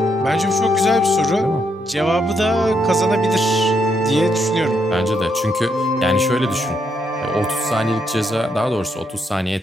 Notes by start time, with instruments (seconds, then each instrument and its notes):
Already playing: cello A2, xiao G4, hammered dulcimer C5 D5 F5, dizi G5
0.00 hammered dulcimer A4
0.07 hammered dulcimer A4
0.21 cello G2, hammered dulcimer G4, dizi G5
0.27 xiao G4, hammered dulcimer G4
0.34 hammered dulcimer G4
0.41 hammered dulcimer G4
0.50 hammered dulcimer G4
0.56 hammered dulcimer G4
0.65 hammered dulcimer G4
0.71 hammered dulcimer G4
0.80 hammered dulcimer G4
0.87 hammered dulcimer G4
0.92 hammered dulcimer G4
1.01 hammered dulcimer G4
1.08 hammered dulcimer G4
1.15 hammered dulcimer G4
1.25 hammered dulcimer G4
1.30 hammered dulcimer G4
1.37 hammered dulcimer G4
1.46 hammered dulcimer G4
1.54 hammered dulcimer G4
1.97 cello F2, hammered dulcimer F4, xiao F4, dizi F5
2.40 hammered dulcimer G4, xiao G4, dizi G5
2.55 dizi C6
2.60 cello A2, hammered dulcimer A4, xiao A4
2.65 hammered dulcimer A4, dizi A5
2.76 hammered dulcimer A4
2.83 hammered dulcimer A4
2.91 hammered dulcimer A4
3.00 hammered dulcimer A4
3.04 hammered dulcimer A4
3.12 hammered dulcimer A4
3.21 hammered dulcimer A4
3.29 hammered dulcimer A4
3.44 hammered dulcimer A4
3.52 hammered dulcimer A4
3.60 hammered dulcimer A4
3.65 hammered dulcimer A4
3.70 hammered dulcimer A4
3.80 hammered dulcimer A4
3.86 hammered dulcimer A4
3.96 hammered dulcimer A4
4.11 hammered dulcimer D5
4.16 hammered dulcimer C5
4.54 hammered dulcimer C5, xiao C5
4.62 cello A2, xiao A4, hammered dulcimer A4, dizi A5
5.06 dizi C6
5.13 dizi D6
5.21 dizi C6
5.28 dizi D6
5.36 dizi C6
5.44 dizi D6
5.51 dizi C6
5.60 dizi D6
5.69 cello C3, hammered dulcimer C5, xiao C5, dizi C6
5.76 xiao A4
5.82 xiao C5
5.95 xiao C5, hammered dulcimer C5, dizi C6
6.39 cello D3, hammered dulcimer D5, xiao D5, dizi D6
6.46 xiao F5
6.54 xiao D5
6.61 xiao F5
6.70 xiao D5
6.79 xiao F5
6.87 xiao D5
6.95 xiao F5
7.05 xiao D5
7.13 xiao F5
7.21 xiao D5
7.30 xiao F5
7.38 xiao D5
7.45 xiao F5
7.52 xiao D5
7.59 xiao F5
7.67 xiao D5
7.72 xiao F5
7.81 xiao D5
7.90 xiao F5
7.98 xiao D5
8.07 xiao F5
8.15 xiao D5
8.23 xiao F5
8.32 xiao D5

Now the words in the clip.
Bence bu çok güzel bir soru. Cevabı da kazanabilir diye düşünüyorum. Bence de. Çünkü yani şöyle düşün. 30 e, saniyelik ceza daha doğrusu 30 saniyeye